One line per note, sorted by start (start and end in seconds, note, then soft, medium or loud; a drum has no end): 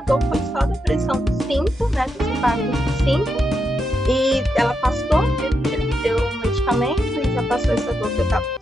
0.07 0.27 A#2 medium
0.07 0.68 G#3 medium
0.07 0.68 C4 medium
0.07 0.68 D#4 medium
0.07 0.68 G4 medium
0.07 0.83 F5 loud
0.07 closed hi-hat medium
0.07 muted conga soft
0.21 kick medium
0.21 snare soft
0.21 closed hi-hat soft
0.33 0.44 F2 medium
0.33 snare loud
0.33 closed hi-hat medium
0.33 high conga medium
0.61 0.71 A#1 medium
0.61 kick medium
0.61 closed hi-hat medium
0.74 closed hi-hat soft
0.87 1.07 A#1 loud
0.87 1.67 G#3 medium
0.87 1.67 C4 medium
0.87 1.68 D#4 medium
0.87 1.68 F4 medium
0.87 1.63 D#5 medium
0.87 kick loud
0.87 closed hi-hat medium
0.87 muted conga soft
1.01 closed hi-hat soft
1.14 muted upright bass stroke soft
1.14 closed hi-hat medium
1.14 high conga medium
1.27 1.37 A#1 loud
1.27 kick medium
1.27 closed hi-hat soft
1.40 snare loud
1.40 closed hi-hat medium
1.54 1.64 D2 medium
1.54 closed hi-hat soft
1.67 kick medium
1.67 open hi-hat medium
1.67 muted conga soft
1.80 1.90 G#1 medium
1.93 kick medium
1.93 snare medium
1.93 muted conga soft
2.06 muted upright bass stroke soft
2.06 snare medium
2.19 2.44 D#2 loud
2.19 2.79 G#3 loud
2.19 2.79 C4 medium
2.19 2.80 D#4 medium
2.19 2.80 G#4 loud
2.19 2.72 A#4 loud
2.19 2.44 G#5 medium
2.19 muted conga soft
2.19 low conga medium
2.34 snare medium
2.46 2.70 D2 medium
2.46 2.96 F5 medium
2.46 snare medium
2.46 high conga medium
2.60 high conga medium
2.73 2.97 C2 medium
2.73 3.28 A#4 loud
2.73 snare loud
2.73 low conga medium
2.87 snare medium
2.87 low conga medium
2.99 3.20 C2 loud
2.99 3.20 A#3 medium
2.99 3.20 D4 medium
2.99 3.20 D#4 medium
2.99 3.20 F4 medium
2.99 kick medium
2.99 closed hi-hat medium
2.99 muted conga soft
3.13 closed hi-hat soft
3.26 4.06 A#3 medium
3.26 4.06 C4 medium
3.26 4.06 D#4 medium
3.26 4.06 G4 medium
3.26 3.79 D#5 loud
3.26 muted upright bass stroke soft
3.26 closed hi-hat medium
3.26 muted conga soft
3.39 3.49 C3 medium
3.39 kick medium
3.39 closed hi-hat soft
3.52 muted upright bass stroke soft
3.52 snare loud
3.52 closed hi-hat medium
3.52 high conga medium
3.65 3.75 C3 medium
3.65 closed hi-hat soft
3.79 4.32 C5 medium
3.79 open hi-hat medium
3.79 muted conga soft
3.79 high conga medium
3.92 4.12 G2 medium
3.92 snare soft
4.05 kick medium
4.05 closed hi-hat medium
4.05 muted conga soft
4.19 closed hi-hat soft
4.32 4.42 G2 medium
4.32 5.13 D5 medium
4.32 closed hi-hat medium
4.45 kick medium
4.45 closed hi-hat soft
4.58 4.69 C2 medium
4.58 snare loud
4.58 closed hi-hat medium
4.58 high conga medium
4.72 muted upright bass stroke soft
4.85 4.96 G2 medium
4.85 5.05 A#3 medium
4.85 5.05 D4 soft
4.85 5.05 D#4 soft
4.85 5.06 F4 medium
4.85 kick medium
4.85 closed hi-hat medium
4.99 muted upright bass stroke soft
4.99 closed hi-hat soft
5.12 5.32 C2 loud
5.12 5.32 A#3 medium
5.12 5.32 D4 medium
5.12 5.32 D#4 medium
5.12 5.32 G4 medium
5.12 5.40 C5 loud
5.12 kick loud
5.12 closed hi-hat medium
5.12 muted conga soft
5.26 closed hi-hat soft
5.38 6.18 A#3 medium
5.38 6.18 D4 medium
5.38 6.18 D#4 medium
5.38 6.19 G4 medium
5.38 5.46 A#4 medium
5.38 closed hi-hat medium
5.38 muted conga soft
5.52 5.62 C3 medium
5.52 kick medium
5.65 5.92 A4 medium
5.65 muted upright bass stroke soft
5.65 snare loud
5.65 closed hi-hat medium
5.65 high conga medium
5.65 low conga medium
5.78 5.88 C3 medium
5.91 6.16 A#4 medium
5.91 kick medium
5.91 open hi-hat medium
5.91 muted conga soft
6.05 6.25 G2 medium
6.05 closed hi-hat soft
6.18 6.43 A#4 medium
6.18 kick medium
6.18 closed hi-hat medium
6.18 muted conga soft
6.31 closed hi-hat soft
6.44 6.55 G2 medium
6.44 6.99 G4 medium
6.44 snare soft
6.44 closed hi-hat medium
6.44 high conga medium
6.58 kick medium
6.58 closed hi-hat soft
6.71 6.82 C2 medium
6.71 snare loud
6.71 closed hi-hat medium
6.71 high conga medium
6.85 muted upright bass stroke soft
6.85 closed hi-hat soft
6.97 7.08 G2 medium
6.97 7.17 A#3 medium
6.97 7.17 D4 medium
6.97 7.18 D#4 medium
6.97 7.18 G4 medium
6.97 7.53 A4 medium
6.97 kick medium
6.97 open hi-hat medium
7.11 muted upright bass stroke soft
7.11 closed hi-hat soft
7.23 7.44 A#1 loud
7.23 7.44 A3 medium
7.23 7.44 C4 medium
7.23 7.44 D4 medium
7.23 7.44 G4 medium
7.23 kick medium
7.23 closed hi-hat medium
7.23 muted conga soft
7.39 closed hi-hat soft
7.50 8.30 A3 medium
7.50 8.30 C4 medium
7.50 8.31 D4 medium
7.50 8.31 F4 medium
7.50 8.04 D5 loud
7.50 muted upright bass stroke soft
7.50 closed hi-hat medium
7.50 muted conga soft
7.64 7.74 A#2 medium
7.64 kick medium
7.64 snare soft
7.64 closed hi-hat soft
7.77 muted upright bass stroke soft
7.77 snare medium
7.77 closed hi-hat medium
7.77 high conga medium
7.91 8.01 A#2 medium
7.91 closed hi-hat soft
8.03 8.57 C5 medium
8.03 open hi-hat medium
8.03 muted conga soft
8.03 high conga medium
8.18 8.38 F2 medium
8.30 kick medium
8.30 closed hi-hat medium
8.30 muted conga soft
8.44 closed hi-hat soft